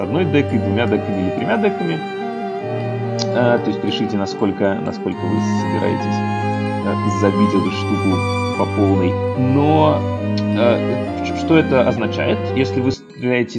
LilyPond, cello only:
\new Staff \with { instrumentName = "Cello" } { \clef bass \time 3/4 \key g \phrygian \tempo 4 = 71 g,4 r2 | bes,4 r2 | aes,4 aes,4 aes,4 | g,4 g,4 g,4 |
aes,4 f,4 g,4 | }